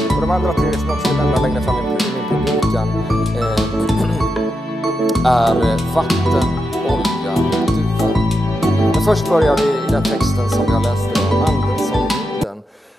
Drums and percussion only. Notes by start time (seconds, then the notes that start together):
0.10 kick, closed hi-hat
0.57 kick
0.73 closed hi-hat
1.05 snare
1.36 kick, closed hi-hat
1.68 kick
2.00 snare, closed hi-hat
2.47 snare
2.63 kick, closed hi-hat
3.10 kick
3.26 closed hi-hat
3.57 kick, snare
3.89 kick, closed hi-hat
4.20 kick
4.36 cross-stick
5.15 kick, closed hi-hat
5.47 closed hi-hat, cabasa, high woodblock
5.62 kick
5.78 closed hi-hat
6.10 snare, closed hi-hat, cabasa, high woodblock
6.42 kick, closed hi-hat
6.57 high woodblock
6.73 closed hi-hat, cabasa
6.89 kick
7.05 snare, closed hi-hat, high woodblock
7.36 closed hi-hat, cabasa
7.52 snare
7.68 kick, closed hi-hat
7.99 closed hi-hat, cabasa, high woodblock
8.15 kick
8.31 closed hi-hat
8.63 closed hi-hat, cabasa, high woodblock
8.94 kick, closed hi-hat
9.10 high woodblock
9.25 closed hi-hat, cabasa
9.41 kick
9.57 snare, closed hi-hat, high woodblock
9.89 kick, closed hi-hat, cabasa
10.05 snare
10.20 kick, closed hi-hat
10.52 closed hi-hat, cabasa, high woodblock
10.68 kick
10.84 closed hi-hat
11.15 snare, closed hi-hat, cabasa, high woodblock
11.47 kick, closed hi-hat
11.63 high woodblock
11.78 closed hi-hat, cabasa
11.94 kick
12.10 snare, closed hi-hat, high woodblock